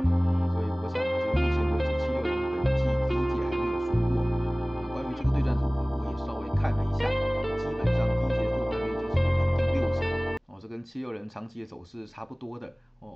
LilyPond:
<<
  \new Staff \with { instrumentName = "Electric slide guitar" } { \time 12/8 \key f \major \tempo 4. = 46 c'8 r8 c''8 f'8 c''8 f'8 c''8 f'8 f'2 | r2 c''8 a'8 c''8 c''8 a'8 c''8 c''8 a'8 | }
  \new Staff \with { instrumentName = "Tonewheel organ" } { \time 12/8 \key f \major <c' ees' g' a'>1. | <bes d' e' g'>1. | }
  \new Staff \with { instrumentName = "Fingered electric bass" } { \clef bass \time 12/8 \key f \major f,4. d,4. c,4. bes,,4. | c,4. g,,4. bes,,4. f,,4. | }
>>